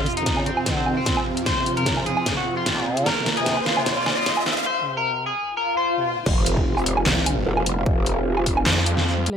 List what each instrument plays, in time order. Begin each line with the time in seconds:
Already playing: supersaw synth F2 C3 C4 F4, clean electric guitar F4, riser
0.06 closed hi-hat
0.17 clean electric guitar D#4, closed hi-hat
0.26 kick, snare, closed hi-hat
0.37 low woodblock
0.46 clean electric guitar C4, closed hi-hat
0.57 low woodblock
0.66 kick, snare, closed hi-hat
0.77 clean electric guitar C4
0.86 low woodblock
0.97 clean electric guitar C4
1.06 kick, snare, closed hi-hat
1.17 low woodblock
1.37 closed hi-hat
1.46 clean electric guitar C5, kick, snare, closed hi-hat
1.66 closed hi-hat
1.77 clean electric guitar A#4, closed hi-hat
1.86 kick, snare, closed hi-hat
1.97 low woodblock
2.06 clean electric guitar G#4, closed hi-hat
2.17 low woodblock
2.26 kick, snare, closed hi-hat
2.37 clean electric guitar F#4
2.57 clean electric guitar F4
2.66 kick, snare, closed hi-hat
2.97 closed hi-hat
3.06 supersaw synth A#3, clean electric guitar A#4, kick, snare, closed hi-hat
3.26 snare, closed hi-hat
3.37 clean electric guitar G#4, closed hi-hat
3.46 kick, snare, closed hi-hat
3.57 low woodblock
3.66 clean electric guitar F4, snare, closed hi-hat
3.77 low woodblock
3.86 kick, snare, closed hi-hat
3.97 clean electric guitar F4
4.06 snare, low woodblock
4.17 clean electric guitar F4
4.26 kick, snare, closed hi-hat
4.37 low woodblock
4.46 snare
4.57 closed hi-hat
4.66 clean electric guitar C5
4.97 clean electric guitar A#4
5.26 clean electric guitar G#4
5.46 swell
5.57 clean electric guitar A#4
5.77 clean electric guitar C5
6.26 wobble bass F1, supersaw synth F3 C4 C5 F5, kick, crash, impact
6.46 closed hi-hat
6.57 kick
6.77 low woodblock
6.86 open hi-hat
6.97 low woodblock
7.06 detuned saw bass C2, snare, clap
7.26 closed hi-hat, low woodblock
7.46 wobble bass F1
7.57 low woodblock
7.66 closed hi-hat
7.86 wobble bass F1, kick
8.06 closed hi-hat
8.37 low woodblock
8.46 kick, open hi-hat
8.57 low woodblock
8.66 detuned saw bass F2, snare, clap
8.86 closed hi-hat
8.97 detuned saw bass F2, snare
9.26 closed hi-hat